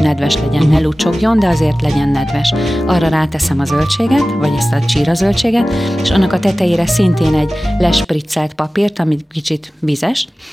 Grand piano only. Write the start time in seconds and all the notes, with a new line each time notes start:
0.00 F5
0.23 G#3 A#3 D#4 G4
0.99 G#3 A#3 D#4 F4
1.38 A#5
1.92 G#5
2.16 G5
2.30 F5
2.52 G#3 C4 D4 F4
2.69 D5
3.70 D6
4.06 G3 A#3 D4 F4
4.21 C6
4.45 A#5
4.59 G#5
4.97 F5
5.58 G3 A#3 C#4 F4
6.10 G3 A#3 C4 D#4
6.89 D#5
7.14 G4
7.27 A#4
7.51 D#5
7.65 F5
7.89 F#3 A#3 C4 D#4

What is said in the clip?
nedves legyen, uh-huh. ne lucsogjon, de azért legyen nedves. Arra ráteszem a zöldséget, vagy ezt a csíra zöldséget, és annak a tetejére szintén egy lespriccelt papírt, amit kicsit vizes,